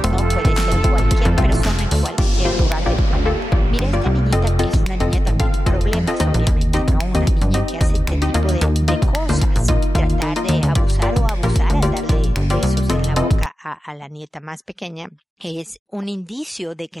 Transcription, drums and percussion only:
0.04 closed hi-hat
0.18 closed hi-hat
0.30 closed hi-hat
0.45 kick, closed hi-hat
0.57 snare, clap, closed hi-hat
0.72 closed hi-hat
0.84 kick, closed hi-hat
0.98 closed hi-hat
1.11 kick, closed hi-hat
1.25 closed hi-hat
1.38 kick, closed hi-hat
1.52 closed hi-hat
1.64 snare, clap, closed hi-hat
1.79 closed hi-hat
1.91 open hi-hat
2.06 closed hi-hat
2.18 kick, crash
2.59 kick
2.72 finger snap
2.99 kick
3.52 kick
3.79 finger snap
4.33 closed hi-hat
4.47 closed hi-hat
4.59 closed hi-hat
4.73 kick, closed hi-hat
4.86 finger snap, closed hi-hat
5.00 closed hi-hat
5.13 kick, closed hi-hat
5.27 closed hi-hat
5.40 kick, closed hi-hat
5.54 closed hi-hat
5.66 kick, closed hi-hat
5.81 closed hi-hat
5.93 finger snap, closed hi-hat
6.07 closed hi-hat
6.20 closed hi-hat
6.34 closed hi-hat
6.47 kick, closed hi-hat
6.61 closed hi-hat
6.73 closed hi-hat
6.88 kick, closed hi-hat
7.00 finger snap, closed hi-hat
7.15 closed hi-hat
7.27 kick, closed hi-hat
7.42 closed hi-hat
7.54 closed hi-hat
7.68 closed hi-hat
7.81 kick, closed hi-hat
7.95 closed hi-hat
8.07 finger snap, closed hi-hat
8.22 closed hi-hat
8.34 closed hi-hat
8.49 closed hi-hat
8.61 closed hi-hat
8.76 closed hi-hat
8.88 closed hi-hat
9.02 kick, closed hi-hat
9.15 finger snap, closed hi-hat
9.29 closed hi-hat
9.41 kick, closed hi-hat
9.56 closed hi-hat
9.68 kick, closed hi-hat
9.82 closed hi-hat
9.95 kick, closed hi-hat
10.10 closed hi-hat
10.22 finger snap, closed hi-hat
10.36 closed hi-hat
10.49 closed hi-hat
10.63 closed hi-hat
10.75 kick, closed hi-hat
10.90 closed hi-hat
11.02 closed hi-hat
11.16 kick, closed hi-hat
11.29 finger snap, closed hi-hat
11.43 closed hi-hat
11.56 kick, closed hi-hat
11.70 closed hi-hat
11.82 closed hi-hat
11.97 closed hi-hat
12.09 kick, closed hi-hat
12.24 closed hi-hat
12.36 finger snap, closed hi-hat
12.50 closed hi-hat
12.63 closed hi-hat
12.77 closed hi-hat
12.90 closed hi-hat
13.04 closed hi-hat
13.16 closed hi-hat
13.31 kick, closed hi-hat

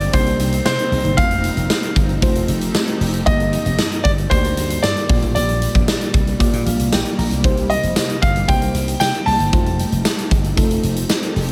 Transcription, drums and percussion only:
0.00 closed hi-hat
0.13 kick, closed hi-hat
0.26 closed hi-hat
0.39 closed hi-hat
0.52 closed hi-hat
0.66 snare, tambourine
0.79 closed hi-hat
0.92 open hi-hat
1.05 closed hi-hat
1.18 kick, closed hi-hat
1.31 closed hi-hat
1.44 closed hi-hat
1.57 closed hi-hat
1.70 snare, tambourine
1.83 closed hi-hat
1.96 kick, closed hi-hat
2.09 closed hi-hat
2.22 kick, closed hi-hat
2.35 closed hi-hat
2.48 closed hi-hat
2.61 closed hi-hat
2.75 snare, tambourine
2.88 closed hi-hat
3.01 open hi-hat
3.14 closed hi-hat
3.27 kick, closed hi-hat
3.40 closed hi-hat
3.53 closed hi-hat
3.66 closed hi-hat
3.79 snare, tambourine
3.92 closed hi-hat
4.05 kick, closed hi-hat
4.18 closed hi-hat
4.31 kick, closed hi-hat
4.44 closed hi-hat
4.57 closed hi-hat
4.70 closed hi-hat
4.84 snare, tambourine
4.97 closed hi-hat
5.09 kick, open hi-hat
5.22 closed hi-hat
5.35 closed hi-hat
5.49 closed hi-hat
5.62 closed hi-hat
5.75 kick, closed hi-hat
5.88 snare, tambourine
6.01 closed hi-hat
6.14 kick, closed hi-hat
6.27 closed hi-hat
6.40 kick, closed hi-hat
6.53 closed hi-hat
6.66 closed hi-hat
6.80 closed hi-hat
6.93 snare, tambourine
7.05 closed hi-hat
7.19 open hi-hat
7.31 closed hi-hat
7.44 kick, closed hi-hat
7.57 closed hi-hat
7.70 closed hi-hat
7.83 closed hi-hat
7.96 snare, tambourine
8.10 closed hi-hat
8.23 kick, closed hi-hat
8.36 closed hi-hat
8.48 kick, closed hi-hat
8.62 closed hi-hat
8.75 closed hi-hat
8.88 closed hi-hat
9.01 snare, tambourine
9.14 closed hi-hat
9.28 open hi-hat
9.40 closed hi-hat
9.53 kick, closed hi-hat
9.66 closed hi-hat
9.79 closed hi-hat
9.92 closed hi-hat
10.05 snare, tambourine
10.18 closed hi-hat
10.31 kick, closed hi-hat
10.44 closed hi-hat
10.57 kick, closed hi-hat
10.71 closed hi-hat
10.83 closed hi-hat
10.96 closed hi-hat
11.09 snare, tambourine
11.23 closed hi-hat
11.36 open hi-hat
11.48 closed hi-hat

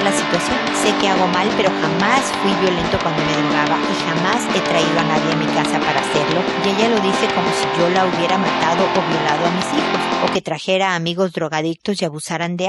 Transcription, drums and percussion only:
0.00 kick, ride
0.18 snare
0.34 kick, snare
0.50 snare
0.67 kick, crash
0.83 snare
1.00 kick, crash
1.16 snare
1.33 kick, crash
1.50 snare
1.65 kick, crash
1.83 snare
1.99 kick, crash
2.17 snare
2.34 kick, crash
2.51 snare
2.67 kick, crash
2.84 snare
3.01 kick, crash
3.18 snare
3.34 kick, crash
3.50 snare
3.66 kick, crash
3.83 snare
4.00 kick, crash
4.16 snare
4.32 kick, crash
4.50 snare
4.66 kick, crash
4.83 snare
4.99 kick, crash
5.16 snare
5.32 kick, crash
5.48 snare
5.65 kick, snare
5.82 snare
5.98 kick, crash
6.15 snare
6.31 kick, crash
6.48 snare
6.64 kick, crash
6.82 snare
6.97 kick, crash
7.13 snare
7.29 kick, crash
7.46 snare
7.63 kick, crash
7.79 snare
7.96 kick, crash
8.13 snare
8.29 kick, crash
8.46 snare
8.62 kick, crash
8.79 snare
8.94 kick, crash
9.12 snare
9.29 kick, crash
9.45 snare
9.61 kick, crash
9.78 snare
9.94 kick, crash
10.12 snare
10.28 kick, crash

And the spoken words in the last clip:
la situación. Sé que hago mal, pero jamás fui violento cuando me drogaba y jamás he traído a nadie a mi casa para hacerlo y ella lo dice como si yo la hubiera matado o violado a mis hijos o que trajera amigos drogadictos y abusaran de